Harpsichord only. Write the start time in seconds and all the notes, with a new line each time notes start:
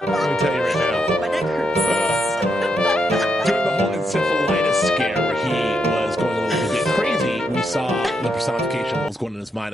0.07 G2
0.41 F2 A#3 D#4 G4
0.74 D#2
1.08 F2 A#3 D#4 G4
1.42 D#2
1.75 G2 A#3 D#4 G4
2.09 A#2
2.42 G2 A#3 D#4 G4
2.77 F2
3.10 A2 A3 C4 F4
3.45 C3
3.79 G2 A3 C4 F4
4.14 D#2
4.48 G2 A3 C4 F4
4.82 F2
5.16 D#2 A3 C4 F4
5.50 D2
5.85 D#2 A#3 D4 F4
6.19 F2
6.52 D2 A#3 D4 F4
6.86 D#2
7.20 C2 C4 G4
7.55 F2
7.89 C2 C4 F4
8.24 A#2
8.59 C3 A#3 D4 F4
8.95 D3